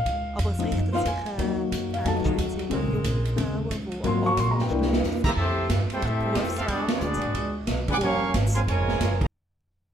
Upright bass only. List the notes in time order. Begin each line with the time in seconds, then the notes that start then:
0.05 C#2
0.39 F2
0.72 F#2
1.05 F2
1.38 D#2
1.72 F#2
2.05 F2
2.38 D#2
2.71 C#2
2.81 A#1
2.92 G#1
3.04 A#1
3.37 D#2
3.71 C#2
4.04 G#1
4.37 A#1
4.70 C2
5.37 F2
5.69 G2
5.90 muted upright bass stroke
6.02 A2
6.35 F2
6.68 E2
7.01 D2
7.13 B1
7.24 G#1
7.34 C#2
7.68 B1
8.01 F#1
8.34 G#1
8.67 F1
9.01 F#1